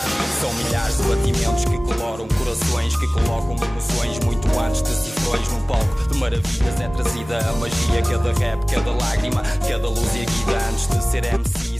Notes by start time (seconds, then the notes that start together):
Already playing: D#2 C3 C4 D#4 A#4 C5 D5
0.18 D2, cross-stick, closed hi-hat, shaker
0.44 shaker
0.59 C#2 C3 C4 D#4, shaker
0.63 A#4 D5
0.87 shaker
0.99 D3 G#4
1.03 D2 G#3 C4 F4 G4, kick, closed hi-hat, shaker
1.08 C#5
1.15 D5
1.27 shaker
1.47 F4, shaker
1.88 cross-stick, closed hi-hat, shaker
2.15 shaker
2.31 D#2, kick, shaker
2.58 shaker
2.75 D4, closed hi-hat, shaker
3.01 shaker
3.16 F2 D3 C4 F4, kick
3.20 G#4 F5, shaker
3.40 shaker
3.61 cross-stick, closed hi-hat, shaker
3.86 shaker
4.02 D2 D3 C4 F4, shaker
4.06 G#4 D5
4.30 shaker
4.44 D#2 D#3 C4 D#4 G4, kick, closed hi-hat, shaker
4.49 A#4 D5
4.69 shaker
4.91 shaker
5.31 cross-stick, closed hi-hat, shaker
5.58 shaker
5.74 kick, shaker
6.00 D#2
6.18 closed hi-hat, shaker
6.43 shaker
6.59 F2 D#3 C4 G4, kick
6.63 A#4 F5, shaker
7.04 D#2, cross-stick, closed hi-hat, shaker
7.30 shaker
7.44 F#1 D#3 C4 G4, shaker
7.49 A#4 D5
7.73 shaker
7.87 G1 G3 F4 G4 A#4, kick, closed hi-hat, shaker
7.92 D5 F5
8.13 shaker
8.34 shaker
8.73 D4, cross-stick, closed hi-hat, shaker
9.02 shaker
9.17 G#1 D#4, kick, shaker
9.61 F4, closed hi-hat, shaker
9.86 shaker
10.01 A#1 G3 G4 A#4, kick
10.06 D5 G5, shaker
10.47 G4, cross-stick, closed hi-hat, shaker
10.73 shaker
10.88 B1 F4, shaker
11.30 C2 C3 C4 G4 A#4, kick, closed hi-hat, shaker